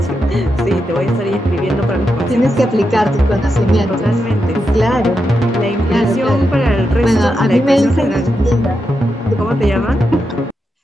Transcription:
0.09 0.18 C#3 medium
0.21 0.25 C#2 loud
0.34 0.37 A#2 medium
0.46 0.55 C#2 medium
0.59 0.62 A#2 loud
0.71 0.80 F2 loud
0.96 1.04 C#3 medium
1.08 1.14 A#2 medium
1.33 1.39 G#2 medium
1.45 1.49 F2 medium
1.58 1.66 C#3 medium
1.70 1.74 C#2 loud
1.82 1.86 A#2 medium
1.95 2.04 C#2 medium
2.07 2.11 A#2 loud
2.20 2.28 F2 medium
2.45 2.53 C#3 medium
2.57 2.63 A#2 medium
2.82 2.88 G#2 medium
2.94 2.98 F2 medium
3.06 3.15 C#3 medium
3.19 3.22 C#2 loud
3.31 3.35 A#2 medium
3.44 3.52 C#2 medium
3.56 3.59 A#2 loud
3.68 3.77 F2 loud
3.93 4.02 C#3 medium
4.06 4.11 A#2 medium
4.30 4.36 G#2 medium
4.43 4.46 F2 medium
4.55 4.64 C#3 medium
4.67 4.71 C#2 loud
4.80 4.83 A#2 medium
4.92 5.01 C#2 medium
5.05 5.08 A#2 loud
5.17 5.26 F2 loud
5.29 5.38 A#2 loud
5.42 5.48 A#2 loud
5.54 5.60 A#2 loud
5.79 5.88 D#2 medium
5.91 5.95 F3 medium
6.04 6.10 A#2 medium
6.29 6.35 G#2 medium
6.41 6.45 F2 medium
6.54 6.62 C#3 medium
6.66 6.69 C#2 loud
6.78 6.82 A#2 medium
6.91 6.99 C#2 medium
7.03 7.07 A#2 loud
7.15 7.24 F2 loud
7.40 7.49 C#3 medium
7.53 7.59 A#2 medium
7.77 7.83 G#2 medium
7.90 7.93 F2 medium
8.02 8.11 C#3 medium
8.15 8.18 C#2 loud
8.27 8.30 A#2 medium
8.39 8.48 C#2 medium
8.52 8.55 A#2 loud
8.64 8.73 F2 loud
8.89 8.98 C#3 medium
9.01 9.07 A#2 medium
9.26 9.32 G#2 medium
9.38 9.42 F2 medium
9.51 9.60 C#3 medium
9.63 9.67 C#2 loud
9.76 9.79 A#2 medium
9.88 9.97 C#2 medium
10.01 10.04 A#2 loud
10.13 10.22 F2 loud
10.38 10.47 C#3 medium

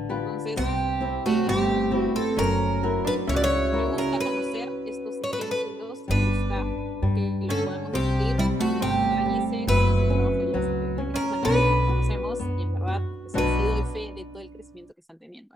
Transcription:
0.00 0.24 A1 medium
0.00 0.54 D3 medium
0.00 0.12 A3 medium
0.00 1.48 D4 medium
0.00 0.57 B4 medium
0.09 0.47 F4 soft
0.09 0.47 G4 soft
0.09 0.48 B4 soft
0.56 1.17 C2 medium
0.56 1.45 C3 medium
0.56 1.48 C4 medium
0.56 1.25 G4 medium
1.01 1.73 C4 soft
1.01 1.74 E4 soft
1.01 1.74 G4 soft
1.26 4.59 A3 medium
1.26 1.47 F#4 medium
1.47 2.06 G1 medium
1.47 2.34 G3 medium
1.47 1.93 C4 medium
1.47 1.97 G4 medium
1.91 2.15 B3 medium
1.91 2.28 C4 soft
1.91 2.28 E4 soft
1.91 2.28 G4 medium
1.97 2.15 F#4 medium
2.15 2.43 C4 medium
2.15 2.38 A4 medium
2.37 2.96 F#1 medium
2.37 3.25 F#3 medium
2.37 3.11 C#4 medium
2.37 3.07 A#4 loud
2.83 3.55 E4 soft
2.83 3.55 F#4 soft
2.83 3.56 A#4 medium
3.05 3.11 D4 medium
3.05 3.13 B4 medium
3.27 3.87 C#2 medium
3.27 4.16 C#3 medium
3.27 3.42 E4 medium
3.27 3.35 C#5 medium
3.34 5.78 F#4 medium
3.34 3.42 D5 medium
3.42 6.03 E4 medium
3.42 3.93 C#5 loud
3.73 4.09 E4 soft
3.73 4.10 F#4 soft
3.73 4.10 A#4 soft
3.97 6.17 C#4 medium
3.97 4.18 A#4 medium
4.20 5.21 B4 medium
5.24 5.32 C#5 medium
5.33 5.41 B4 medium
5.41 5.51 A4 medium
5.51 5.61 B4 medium
6.08 6.70 G1 medium
6.08 7.01 G3 medium
6.08 7.55 D4 medium
6.08 7.50 B4 medium
6.56 7.01 D4 soft
7.02 7.61 G2 medium
7.02 7.47 G3 medium
7.49 7.92 D3 soft
7.49 7.61 C#4 medium
7.49 7.62 A4 medium
7.93 8.50 C2 loud
7.93 8.80 C3 medium
7.93 8.80 C4 medium
7.93 8.39 G4 medium
8.38 8.44 G3 medium
8.38 8.80 G3 soft
8.38 8.45 E4 medium
8.59 11.92 A3 medium
8.59 8.82 F#4 medium
8.80 9.37 G1 medium
8.80 9.24 C3 medium
8.80 11.20 C4 medium
8.80 9.43 G4 medium
9.26 9.67 G3 medium
9.67 10.24 F#1 loud
9.67 10.53 F#3 medium
9.67 12.30 E4 medium
9.67 10.96 B4 loud
10.10 10.53 C#4 medium
10.54 11.13 C#2 medium
10.54 10.98 F#3 medium
10.98 11.42 C#4 medium
11.14 11.50 C#4 medium
11.14 11.43 A#4 medium
11.43 12.07 B1 loud
11.43 12.38 B3 medium
11.43 12.36 D4 medium
11.43 12.36 B4 medium
11.89 12.37 F#4 medium
12.40 13.03 F#2 medium
12.40 12.87 B3 medium
12.88 13.35 F#4 soft
13.34 13.80 B1 medium
13.34 13.79 B2 medium
13.34 13.79 F#3 soft
13.34 13.80 B3 soft
13.34 13.80 D4 medium
13.34 13.80 D4 soft
13.34 13.80 F#4 medium
13.38 13.81 B4 medium

